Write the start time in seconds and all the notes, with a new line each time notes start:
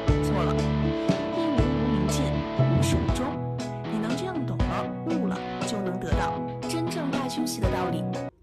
0.07 D2 D3 E3 A3 D4 E4 A4 D5 E5, kick, closed hi-hat
0.32 A3 D4 E4
0.57 D3 E3 A3 D4 E4 A4 D5 E5, closed hi-hat
0.83 A3 D4 E4 A4
1.07 E3 A3 E4 A4 D5 E5, snare, closed hi-hat
1.32 A3 D4 E4
1.56 D2 D3 E3 A3 D4 E4 A4 D5 E5, kick, closed hi-hat
1.60 E4
1.83 A3 D4 E4
2.08 D3 E3 A3 D4 E4 A4 D5 E5, closed hi-hat
2.33 A3 D4 E4 A4
2.56 E3 A3 E4 A4 D5 E5, high tom
2.76 mid tom
2.82 A3 D4 E4 A4
2.92 floor tom
3.08 E2 B2 E3 G#3 B3 E4 G#4 B4 E5, kick, closed hi-hat
3.33 E2 B2
3.58 E2 B2 G#3 B3 E4 G#4 B4 E5, closed hi-hat
3.84 E2 B2 E3
4.09 E2 B2 G#3 B3 E4 G#4 B4 E5, cross-stick, closed hi-hat
4.34 E2 B2 B3 E4 G#4
4.59 B2 D#3 F#3 B3 C#4 F#4 B4 C#5 D#5, kick, closed hi-hat
4.85 B2 F#3
5.10 B2 F#3 B3 C#4 F#4 B4 C#5 F#5, closed hi-hat
5.35 B2 F#3 B3
5.60 B2 F#3 B3 C#4 F#4 B4 C#5 D#5, cross-stick, closed hi-hat
5.86 B2 F#3
6.12 E2 B2 E3 G#3 B3 E4 G#4 B4 E5, kick, closed hi-hat
6.37 E2 B2
6.62 E2 B2 G#3 B3 E4 G#4 B4 E5, closed hi-hat
6.87 E2 B2 E3 B3 E4 G#4
7.12 E2 B2 G#3 B3 E4 G#4 B4 E5, cross-stick, closed hi-hat
7.16 G#4
7.38 E2 B2 B3 E4 G#4
7.63 B2 D#3 F#3 B3 C#4 F#4 B4 C#5 D#5, kick, closed hi-hat
7.88 B2 F#3
8.13 B2 F#3 B3 C#4 F#4 B4 C#5 D#5, closed hi-hat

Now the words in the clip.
错了，亦无无明尽，无始无终。你能这样懂了悟了，就能得到。真正大休息的道理，